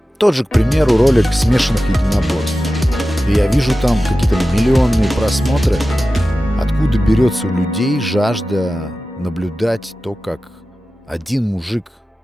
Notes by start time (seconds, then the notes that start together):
0.51 G#1 F#3 B3 C#4 F#4 G#4 A#4 D#5, kick, closed hi-hat
0.56 A#4 C#5
0.71 kick, closed hi-hat, tambourine
0.81 closed hi-hat
0.88 snare, closed hi-hat
0.99 snare
1.06 closed hi-hat, open hi-hat, tambourine
1.25 F#5, snare, closed hi-hat
1.42 B1, kick, closed hi-hat, tambourine
1.48 F#1 B3 F#4 G#4, snare
1.53 A#4 C#5
1.59 snare, closed hi-hat
1.69 snare
1.77 snare, closed hi-hat, tambourine
1.91 B3 F#4 G#4 D#5, kick, closed hi-hat
1.96 A#4 C#5
2.04 closed hi-hat
2.12 D#2, kick, closed hi-hat, tambourine
2.22 snare
2.30 C#5, snare, closed hi-hat
2.39 snare
2.47 closed hi-hat, open hi-hat, tambourine
2.65 snare, closed hi-hat
2.73 snare
2.82 kick, closed hi-hat, tambourine
2.88 B3 F#4 G#4, snare, tambourine
2.93 A#4 C#5
2.99 C#5, snare, closed hi-hat
3.04 snare, closed hi-hat
3.09 snare, closed hi-hat
3.17 A#1, snare, closed hi-hat, tambourine
3.32 F#1 E3 A3 B3 F#4 G#4 E5 G#5, kick, closed hi-hat
3.36 A4 E5
3.52 kick, closed hi-hat, tambourine
3.62 closed hi-hat
3.70 F#5, snare, closed hi-hat
3.79 snare
3.87 closed hi-hat, open hi-hat, tambourine
4.05 G#5, snare, closed hi-hat
4.23 A1, kick, closed hi-hat, tambourine
4.29 E1 B3 F#4 G#4, snare
4.33 A4 E5
4.40 snare, closed hi-hat
4.50 snare
4.57 snare, closed hi-hat, tambourine
4.72 B3 F#4 G#4, kick, snare, closed hi-hat
4.77 A4 E5
4.84 closed hi-hat
4.93 C#2, kick, closed hi-hat, tambourine
5.02 snare
5.10 snare, closed hi-hat
5.20 snare
5.28 closed hi-hat, open hi-hat, tambourine
5.46 snare, closed hi-hat
5.55 snare
5.63 kick, closed hi-hat, tambourine
5.72 snare, tambourine
5.80 snare, closed hi-hat
5.88 B3 F#4 G#4 A4 E5, snare, closed hi-hat
5.97 G#1 B3 F#4 G#4 A4 D#5, snare, closed hi-hat, tambourine
6.11 B3 F#4
6.16 G#1 F#3 B3 C#4 G#4 A#4, snare, floor tom
6.21 C#5